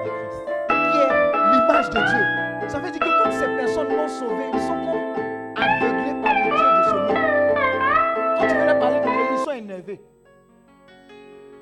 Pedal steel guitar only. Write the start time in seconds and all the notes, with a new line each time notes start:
Already playing: C5
0.70 E5
1.10 D5
1.34 E5
1.74 F5
1.96 G#5
3.02 E5
3.25 A4
5.62 A5
6.26 G5
6.51 E5
6.95 D5
7.16 D5
7.56 C5
7.81 E5
8.43 D5
9.07 C5